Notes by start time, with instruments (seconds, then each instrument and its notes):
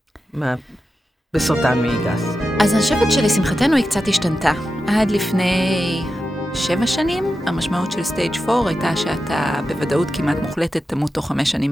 1.35 tuba D#2, trombone section D#3 A#3, woodwind section A#4, trumpet section G5, concert bass drum, snare, crash
1.53 french horn section A#3 D#4 A#4, trumpet section F5
1.69 french horn section A#3 D#4 A#4, trumpet section D#5
1.87 tuba A#1, woodwind section G4, trumpet section C5, concert bass drum, snare
2.03 french horn section A#3 D#4 A#4, trumpet section D5
2.21 french horn section A#3 D#4 A#4, trumpet section D#5, snare
2.39 tuba D#2, trombone section C4, woodwind section G#4, trumpet section D#5, concert bass drum, snare
2.56 french horn section C4 D#4 G#4, trumpet section D5
2.74 french horn section C4 D#4 G#4, trumpet section D#5
2.90 tuba D#2, woodwind section C5, trumpet section G#5, concert bass drum, snare
3.08 french horn section C4 D#4 G#4, snare
3.25 french horn section C4 D#4 G#4, trumpet section G#4, snare
3.43 tuba D#2, woodwind section G4, trumpet section A#4, concert bass drum, snare, crash
3.60 french horn section G3 D#4 G4
3.78 french horn section G3 D#4 G4, trumpet section C5
3.94 tuba A#1, trumpet section D5, concert bass drum, snare
4.12 french horn section G3 D#4 G4, trumpet section D#5
4.28 french horn section G3 D#4 G4, trumpet section D5
4.46 tuba D#2, woodwind section F4, trumpet section C5, concert bass drum, snare
4.64 french horn section G3 D#4 G4, trumpet section A#4
4.81 french horn section G3 D#4 G4, trumpet section G4
4.99 tuba A#1, concert bass drum, snare
5.14 french horn section G3 D#4 G4, trumpet section A#4
5.32 french horn section G3 D#4 G4, trumpet section G#4
5.50 tuba C2, woodwind section D#4, trumpet section G4, concert bass drum, snare
5.67 french horn section C4 D#4 G4, woodwind section D4
5.85 french horn section C4 D#4 G4, woodwind section D#4
6.02 tuba G1, trumpet section C5, concert bass drum, snare
6.19 french horn section C4 D#4 G4
6.37 french horn section C4 D#4 G4
6.54 tuba C2, woodwind section F4, concert bass drum, snare
6.71 french horn section C4 D#4 G4, woodwind section G4
6.89 french horn section C4 D#4 G4, woodwind section F4
7.05 tuba G1, woodwind section D#4, concert bass drum, snare
7.22 french horn section C4 D#4 G4, woodwind section G4
7.39 french horn section C4 D#4 G4, woodwind section F4, trumpet section A#4
7.57 tuba G#1, woodwind section D#4, trumpet section C5, concert bass drum, snare, crash
7.75 french horn section C4 D#4 G#4
7.90 french horn section C4 D#4 G#4, trumpet section D5
8.08 tuba D#2, trumpet section D#5, concert bass drum, snare
8.25 french horn section C4 D#4 G#4, trumpet section F5
8.42 french horn section C4 D#4 G#4, trumpet section D#5
8.60 tuba G#1, woodwind section F4, trumpet section D5, concert bass drum, snare
8.77 french horn section C4 D#4 G#4, trumpet section C5
8.94 french horn section C4 D#4 G#4, trumpet section G#4
9.12 tuba D#2, woodwind section D#4, concert bass drum, snare
9.29 french horn section C4 D#4 G#4, trumpet section D5
9.47 french horn section C4 D#4 G#4, trumpet section C5
9.64 tuba G1, woodwind section G4, trumpet section A#4, concert bass drum, snare
9.81 french horn section A#3 D#4 A#4
9.98 french horn section A#3 D#4 A#4
10.16 tuba G1, woodwind section F4, trumpet section D#5, concert bass drum, snare
10.32 french horn section A#3 D#4 A#4, woodwind section D#4
10.50 french horn section A#3 D#4 A#4, woodwind section F4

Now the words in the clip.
מה- בסרטן מעי גס? אז אני חושבת שלשמחתנו היא קצת השתנתה. עד לפני שבע שנים, המשמעות של stage 4 הייתה שאתה בוודאות כמעט מוחלטת תמות תוך חמש שנים